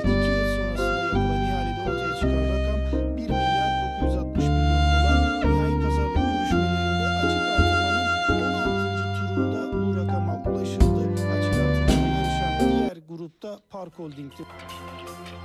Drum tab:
HH |------|------|------|------|
SD |------|------|------|------|
BD |------|------|------|------|

HH |------|xxxxxx|
SD |------|---o--|
BD |------|o--o--|